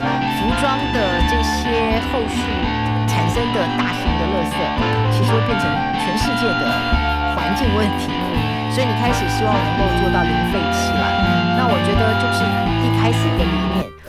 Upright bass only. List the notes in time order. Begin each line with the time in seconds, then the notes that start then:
Already playing: C3
0.49 A#2
1.20 D2
1.91 F2
2.63 A2
3.34 A#2
4.06 D2
4.78 A2
5.49 C3
6.20 A#2
6.92 D2
7.63 F2
8.36 A2
9.07 A1
9.79 A#1
10.50 F2
11.22 G2
11.94 G2
12.66 A1
13.37 C#2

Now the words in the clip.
服装的这些后续产生的大型的垃圾，其实会变成全世界的。环境问题，嗯，所以你开始希望能够做到零废弃了，嗯，那我觉得就是一开始一个理念，